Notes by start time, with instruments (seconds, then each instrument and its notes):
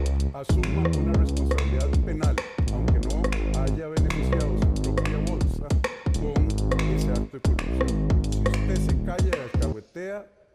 Already playing: detuned saw bass C#2
0.06 closed hi-hat
0.20 closed hi-hat
0.49 detuned saw bass G#1, kick, closed hi-hat
0.63 finger snap
0.72 detuned saw bass E2
0.85 cross-stick
0.93 detuned saw bass C#2, closed hi-hat
1.14 detuned saw bass C#2, kick
1.29 closed hi-hat
1.37 closed hi-hat
1.51 cross-stick, closed hi-hat
1.58 finger snap
1.81 closed hi-hat
1.93 kick, closed hi-hat
2.02 detuned saw bass G#1
2.23 kick, closed hi-hat
2.38 finger snap, cross-stick
2.58 kick
2.66 detuned saw bass G#1, closed hi-hat
2.81 detuned saw bass B1
2.88 detuned saw bass G#1, kick
3.03 closed hi-hat
3.10 closed hi-hat
3.24 cross-stick, closed hi-hat
3.32 finger snap
3.54 closed hi-hat
3.67 closed hi-hat
3.97 detuned saw bass D#1, kick, closed hi-hat
4.10 finger snap
4.19 detuned saw bass C2
4.32 cross-stick
4.40 detuned saw bass G#1, closed hi-hat
4.62 detuned saw bass G#1, kick
4.76 closed hi-hat
4.84 closed hi-hat
4.98 cross-stick, closed hi-hat
5.05 finger snap
5.27 closed hi-hat
5.41 kick, closed hi-hat
5.49 detuned saw bass D#1
5.70 kick, closed hi-hat
5.84 finger snap, cross-stick
6.06 kick
6.14 detuned saw bass D#1, closed hi-hat
6.36 detuned saw bass G#1, kick
6.50 closed hi-hat
6.58 closed hi-hat
6.72 cross-stick, closed hi-hat
6.79 finger snap
7.01 closed hi-hat
7.16 closed hi-hat
7.45 detuned saw bass D#1, kick, closed hi-hat
7.59 finger snap
7.67 detuned saw bass C2
7.81 cross-stick
7.88 detuned saw bass G#1, closed hi-hat
8.10 detuned saw bass G#1, kick
8.24 closed hi-hat
8.32 closed hi-hat
8.46 cross-stick, closed hi-hat
8.54 finger snap
8.76 closed hi-hat
8.89 kick, closed hi-hat
8.97 detuned saw bass D#1
9.19 kick, closed hi-hat
9.33 finger snap, cross-stick
9.54 kick
9.62 detuned saw bass D#2, closed hi-hat